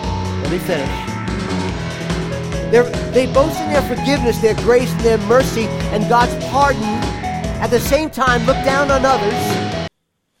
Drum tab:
CC |----------------|x---------------|----------------|----------------|
RD |----------------|----------------|----------------|----------------|
HH |x-x-x-xxx-x-----|-xxxxxxxx-xxxxx-|xxx-x-xxxxxxxxx-|xxxxxxxxx-xxxxx-|
SD |----o--o----oooo|----o-------o---|----o------oo---|----o-------o---|
BD |o---o---o---o---|o---o---o---o---|o---o---o---o---|o---o---o---o---|

CC |------------x---|x---------------|
RD |----------------|--x-x-x-x-x-x-x-|
HH |xxx-x-xxxxxx----|----------------|
SD |----o------o----|----o-------o---|
BD |o---o---o---o---|o-o---o---------|